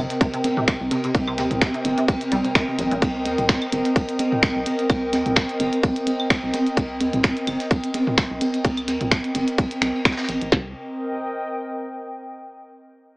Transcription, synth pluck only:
0.21 0.27 C3 loud
0.34 0.37 C3 loud
0.57 0.62 C3 loud
0.68 0.71 C3 loud
0.91 0.97 C3 loud
1.04 1.07 C3 loud
1.27 1.32 C3 loud
1.38 1.42 C3 loud
1.62 1.68 C3 loud
1.74 1.77 C3 loud
1.98 2.03 C3 loud
2.08 2.12 C3 loud
2.32 2.38 G3 loud
2.45 2.48 C3 medium
2.55 2.59 D#3 loud
2.68 2.76 C3 medium
2.79 2.82 G2 medium
2.91 2.94 A#2 loud
10.52 10.74 C3 medium

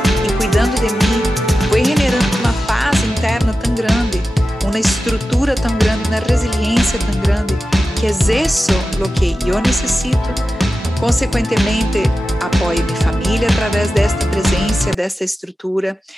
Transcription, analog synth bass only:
0.05 0.23 F1 medium
0.29 0.47 F1 medium
0.53 0.62 G1 medium
0.77 0.86 G1 loud
1.01 1.10 G1 medium
1.25 1.34 G1 loud
1.49 1.67 G1 medium
1.73 1.82 D2 medium
1.97 2.06 G1 loud
2.21 2.30 G1 medium
2.45 2.63 A1 loud
2.69 2.87 A1 medium
2.93 3.11 A2 medium
3.17 3.35 E2 loud
3.41 3.59 A1 loud
3.65 3.74 A1 medium
3.89 4.07 A1 medium
4.13 4.31 A1 medium
4.37 4.46 A1 medium
4.61 4.70 A1 medium
4.85 4.94 A1 medium
5.09 5.18 A1 loud
5.33 5.51 A1 medium
5.57 5.75 A1 medium
5.81 5.90 E2 loud
6.05 6.23 E2 medium
6.29 6.47 D2 loud
6.53 6.71 D2 medium
6.77 6.95 D1 loud
7.01 7.19 A1 loud
7.25 7.43 D2 loud
7.49 7.58 D2 medium
7.73 7.91 D2 medium
7.97 8.15 D2 medium
8.21 8.30 E1 medium
8.45 8.54 E1 loud
8.69 8.78 E1 medium
8.93 9.02 E1 loud
9.17 9.35 E1 loud
9.41 9.59 E1 medium
9.65 9.83 E1 loud
9.89 10.07 E1 medium
10.13 10.31 A1 loud
10.37 10.55 A1 medium
10.61 10.79 A2 loud
10.85 11.03 E2 loud
11.09 11.27 A1 loud
11.33 11.42 A1 medium
11.57 11.75 A1 medium
11.81 11.99 A1 medium
12.05 12.14 A1 medium
12.29 12.38 A1 loud
12.53 12.62 A1 medium
12.77 12.86 A1 loud
13.01 13.19 A1 medium
13.25 13.43 A1 medium
13.49 13.58 E2 loud
13.73 13.91 E2 medium
13.97 14.15 D2 loud
14.21 14.39 D2 medium
14.45 14.63 D1 loud
14.69 14.87 A1 loud

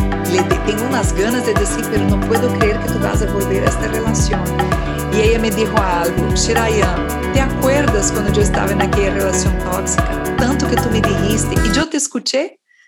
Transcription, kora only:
0.00 0.63 D3 medium
0.00 0.37 G3 medium
0.00 0.24 B3 medium
0.00 0.63 E4 medium
0.12 0.69 E3 medium
0.24 0.50 B3 medium
0.38 0.69 G3 medium
0.51 0.77 B3 loud
0.65 1.68 D3 medium
0.77 1.29 B3 medium
0.91 1.42 G3 loud
1.03 1.74 E3 medium
1.17 2.74 E4 medium
1.30 1.56 B3 medium
1.44 1.74 G3 medium
1.56 1.96 B3 medium
1.70 3.19 D3 medium
1.82 2.07 G3 medium
1.96 3.40 B3 medium
2.08 2.47 G3 medium
2.22 2.60 E3 medium
2.35 3.00 D4 medium
2.48 3.19 G3 medium
2.61 3.12 E3 medium
2.75 2.87 E4 medium
2.87 3.27 E4 medium
3.01 4.69 D4 medium
3.13 3.85 E3 medium
3.27 4.84 E4 medium
3.40 3.66 B3 medium
3.54 3.85 F#3 medium
3.66 4.06 B3 medium
3.80 4.85 D3 medium
3.93 4.18 F#3 medium
4.07 4.45 B3 medium
4.19 4.58 F#3 medium
4.33 4.90 E3 medium
4.46 4.72 B3 medium
4.59 4.90 F#3 medium
4.72 4.98 B3 loud
4.86 5.90 D3 loud
4.98 5.51 B3 medium
5.12 5.64 F#3 medium
5.25 5.95 E3 medium
5.39 6.95 E4 medium
5.51 5.77 B3 medium
5.65 5.95 F#3 medium
5.78 6.17 B3 medium
5.91 6.95 D3 medium
6.04 6.29 F#3 medium
6.18 6.56 B3 medium
6.30 6.69 F#3 medium
6.44 7.01 E3 medium
6.57 6.82 B3 medium
6.70 7.01 F#3 medium
6.83 7.09 B3 loud
6.96 8.00 D3 loud
7.09 7.61 B3 medium
7.23 7.74 F#3 medium
7.35 8.06 E3 medium
7.49 9.06 E4 medium
7.62 7.88 B3 medium
7.75 8.06 F#3 medium
7.88 8.27 B3 medium
8.02 9.05 D3 medium
8.14 8.39 F#3 medium
8.28 8.66 B3 medium
8.40 8.79 F#3 medium
8.54 9.11 E3 medium
8.67 8.93 B3 medium
8.80 9.11 F#3 medium
8.93 9.19 B3 loud
9.07 10.11 D3 loud
9.19 9.72 B3 medium
9.33 9.84 F#3 loud
9.46 10.17 E3 medium
9.60 10.77 E4 medium
9.72 9.98 B3 medium
9.86 10.17 F#3 medium
9.98 10.38 B3 loud
10.12 11.28 D3 medium
10.24 10.49 F#3 medium
10.38 11.43 B3 medium
10.51 10.89 F#3 medium
10.64 11.15 E3 medium
10.77 11.69 E4 medium
10.91 11.35 F#3 medium
11.03 11.83 A3 medium
11.17 11.35 E3 medium
11.29 11.61 D3 medium
11.43 11.82 B3 medium
11.56 11.83 E3 medium
11.70 11.83 E4 medium

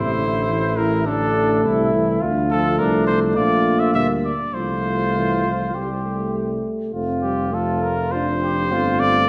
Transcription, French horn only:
0.00 1.04 A3 medium
1.06 2.20 A3 medium
2.23 3.96 A3 medium
3.94 4.33 A#3 medium
4.55 5.71 A3 medium
5.75 6.62 G3 medium
6.94 7.54 C4 medium
7.52 8.12 A3 medium
8.13 8.74 D4 medium
8.72 9.29 C4 medium

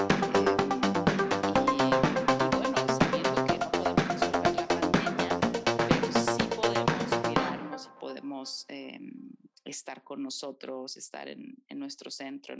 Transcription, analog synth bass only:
0.10 0.31 G1 medium
0.34 0.45 G2 medium
0.47 0.57 G2 loud
0.59 0.79 G1 medium
0.83 0.93 G2 medium
0.95 1.05 G2 medium
1.07 1.17 G1 loud
1.31 1.41 G2 loud
1.43 1.53 G2 medium
1.56 1.76 C2 loud
1.80 1.90 C3 medium
1.92 2.02 C3 medium
2.04 2.24 C2 medium
2.28 2.38 C3 medium
2.40 2.50 C3 loud
2.52 2.73 C2 medium
2.76 2.87 C3 medium
2.89 2.99 C3 medium
3.02 3.11 C2 medium
3.25 3.35 C3 loud
3.37 3.47 C3 medium
3.49 3.69 F1 loud
3.73 3.83 F2 medium
3.85 3.95 F2 medium
3.98 4.18 F1 medium
4.22 4.32 F2 medium
4.34 4.44 F2 loud
4.45 4.66 F1 medium
4.70 4.80 F2 medium
4.82 4.92 F2 medium
4.94 5.04 F1 loud
5.19 5.29 F2 loud
5.31 5.41 F2 loud
5.43 5.63 A#1 loud
5.67 5.77 A#2 medium
5.79 5.89 A#2 medium
5.91 6.11 A#1 medium
6.15 6.25 A#2 medium
6.27 6.37 A#2 loud
6.40 6.60 A#1 medium
6.63 6.74 A#2 loud
6.75 6.86 A#2 loud
6.88 6.98 A#1 loud
7.12 7.22 A#2 loud
7.24 7.34 A#2 medium
7.36 7.59 C2 loud

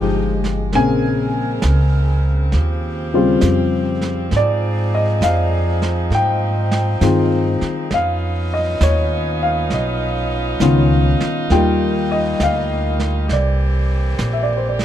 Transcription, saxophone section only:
0.00 0.56 F3 medium
0.00 2.49 G#3 medium
0.00 0.56 D#4 medium
0.00 0.56 G4 medium
0.73 4.28 C#3 medium
0.73 7.87 C4 medium
0.73 2.50 A#4 medium
2.54 7.88 F3 medium
2.54 4.31 G4 medium
4.32 7.88 D#4 medium
4.32 6.09 G#4 medium
6.14 7.90 G5 medium
7.90 11.34 B3 medium
7.90 11.34 C#4 medium
7.90 13.26 D#4 medium
7.90 13.26 F4 medium
11.51 13.29 G3 medium
11.51 13.27 A#3 medium
13.28 14.85 E3 medium
13.28 14.85 A#3 medium
13.28 14.85 C4 medium
13.28 14.85 G4 medium

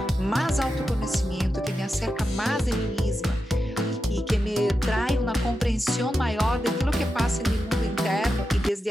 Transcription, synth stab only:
0.49 0.88 D4 loud
0.49 0.88 E4 medium
0.49 0.88 G4 medium
0.49 0.88 C5 loud
1.02 1.40 D4 medium
1.02 1.41 E4 medium
1.02 1.41 G4 medium
1.02 1.41 C5 loud
1.54 1.93 D4 medium
1.54 1.93 E4 medium
1.54 1.93 G4 medium
1.54 1.93 D5 loud
2.07 2.19 D4 medium
2.07 2.18 E4 medium
2.07 2.19 G4 medium
2.07 2.19 C5 loud
2.19 2.39 C4 medium
2.19 2.39 E4 medium
2.45 2.66 C4 medium
2.45 2.66 E4 medium
2.45 2.66 A4 medium
2.45 2.66 B4 loud
2.72 2.92 C4 medium
2.72 2.92 E4 medium
2.72 2.92 A4 medium
2.72 2.92 B4 loud
2.98 3.39 C4 loud
2.98 3.39 E4 medium
2.98 3.39 A4 medium
2.98 3.39 B4 loud
3.51 3.71 C4 loud
3.51 3.71 E4 medium
3.51 3.71 A4 medium
3.51 3.71 B4 loud
3.77 4.30 C4 medium
3.77 4.30 E4 medium
3.77 4.30 A4 medium
3.77 4.30 B4 loud
4.56 4.96 B3 medium
4.56 4.97 D4 medium
4.56 4.97 F#4 medium
4.56 4.97 B4 loud
5.09 5.68 B3 medium
5.09 5.69 D4 medium
5.09 5.69 F#4 medium
5.09 5.69 B4 loud
5.88 6.28 B3 loud
5.88 6.28 D4 medium
5.88 6.28 F#4 medium
5.88 6.28 B4 loud
6.40 6.61 B3 medium
6.40 6.61 E4 medium
6.40 6.61 G4 medium
6.40 6.61 B4 medium
6.67 6.87 B3 loud
6.67 6.87 E4 medium
6.67 6.87 G4 medium
6.67 6.87 B4 loud
6.93 7.13 B3 loud
6.93 7.13 E4 medium
6.93 7.13 G4 medium
6.93 7.13 D5 loud
7.19 7.60 B3 loud
7.19 7.60 E4 loud
7.19 7.60 G4 medium
7.19 7.60 B4 loud
7.72 7.92 B3 loud
7.72 7.92 E4 medium
7.72 7.92 G4 medium
7.72 7.92 B4 loud
7.98 8.51 B3 medium
7.98 8.51 E4 medium
7.98 8.51 G4 medium
7.98 8.51 B4 loud

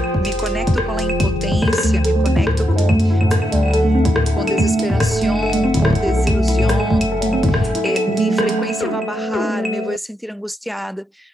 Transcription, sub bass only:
0.14 1.21 F1 loud
1.20 1.29 C2 medium
1.31 1.60 G1 medium
1.83 2.65 D2 loud
2.68 3.39 F#2 medium
3.52 4.34 D2 loud
5.00 5.18 D1 medium
5.21 6.03 F#1 loud
6.06 6.77 B1 loud
6.90 7.72 F#1 loud

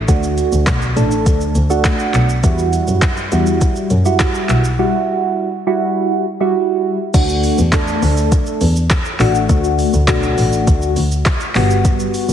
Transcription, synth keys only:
0.08 0.77 A3 medium
0.08 0.77 D4 medium
0.08 0.77 F#4 medium
0.96 1.54 A3 medium
0.96 1.54 D4 medium
0.96 1.54 A4 loud
1.70 2.27 A3 medium
1.70 2.28 D4 medium
1.70 2.28 F#4 loud
2.43 3.12 G3 medium
2.43 3.13 E4 medium
2.43 3.13 F#4 medium
3.32 3.89 G3 medium
3.32 3.89 E4 medium
3.32 3.89 F#4 loud
4.05 4.63 G3 medium
4.05 4.63 E4 medium
4.05 4.63 F#4 loud
4.79 5.48 G3 medium
4.79 5.48 E4 medium
4.79 5.48 F#4 loud
5.67 6.24 G3 medium
5.67 6.25 E4 medium
5.67 6.25 F#4 loud
6.40 6.98 G3 medium
6.40 6.98 E4 medium
6.40 6.98 F#4 loud
7.14 7.60 A3 medium
7.14 7.60 D4 medium
7.14 7.60 F#4 loud
7.72 8.65 A3 loud
7.72 8.65 D4 medium
7.72 8.65 A4 loud
9.20 9.43 A3 loud
9.20 9.43 D4 medium
9.20 9.43 F#4 loud
9.49 9.95 A3 medium
9.49 9.95 D4 medium
9.49 9.96 F#4 loud
10.08 11.00 A3 medium
10.08 11.00 D4 medium
10.08 11.00 F#4 loud
11.55 12.26 G3 medium
11.55 12.26 B3 medium
11.55 12.26 F#4 loud

